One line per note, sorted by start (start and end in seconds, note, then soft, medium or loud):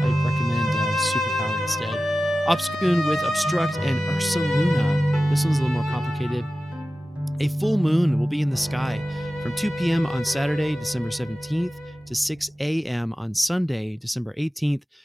0.00 3.76 G2 soft
0.00 0.34 G3 soft
0.00 1.93 C5 medium
0.00 1.58 G5 soft
0.35 3.14 G3 soft
0.66 2.83 D#3 soft
0.97 2.53 C4 soft
1.29 1.91 G4 soft
1.61 2.21 D#4 soft
1.92 3.82 G4 soft
1.92 2.55 D5 medium
2.22 3.82 D#4 soft
2.53 4.76 C4 soft
2.53 3.76 D#5 medium
2.84 3.45 D#3 soft
3.15 3.82 G3 soft
3.46 3.82 D#3 soft
3.77 7.67 G2 soft
3.77 5.15 B4 medium
4.10 7.62 G3 soft
4.43 7.14 D3 soft
4.78 6.70 C4 soft
5.13 5.88 F#4 soft
5.13 6.72 A4 medium
5.51 6.28 D4 soft
5.89 8.61 F#4 soft
6.29 10.19 D4 soft
6.72 8.61 C4 soft
7.15 8.08 D3 soft
7.63 11.53 G3 soft
8.09 8.61 D3 soft
8.53 12.43 G1 soft
8.53 12.44 D2 soft
8.53 11.84 B4 soft
10.26 13.58 G4 soft
10.26 13.59 B4 soft
10.26 13.61 D5 soft